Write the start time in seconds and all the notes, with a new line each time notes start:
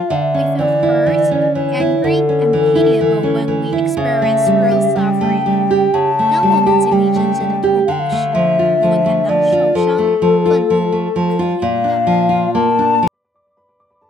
Already playing: F5
0.09 D3 E5
0.15 F5
0.22 E5
0.34 C#4
0.58 E3 D5
0.83 E4
1.06 E3
1.31 C#4
1.55 E3 C#5
1.80 E4
2.04 D3 A4
2.29 C#4
2.53 E3
2.75 E4
3.01 E3
3.23 C#4
3.48 E3
3.73 E4
3.97 C#3 E5
4.22 A3
4.46 G3
4.71 G4
4.96 G3 G5
5.21 A3
5.46 G3
5.71 G4
5.94 C#3 A5
6.19 A3
6.43 G3
6.66 G4
6.91 G3 G5
7.16 A3
7.40 G3
7.63 G4
7.86 D3 F5
7.92 G5
7.99 F5
8.12 A3
8.34 F3 E5
8.59 F4
8.83 F3
9.06 A3
9.29 F3 D5
9.52 F4
9.75 F3 A4
9.98 A3
10.22 F3
10.46 F4
10.70 F3
10.92 A3
11.16 F3
11.39 F4
11.62 A#2 F5
11.84 D4
12.07 F3
12.29 F4
12.54 A#3 A5
12.79 D4
13.03 F3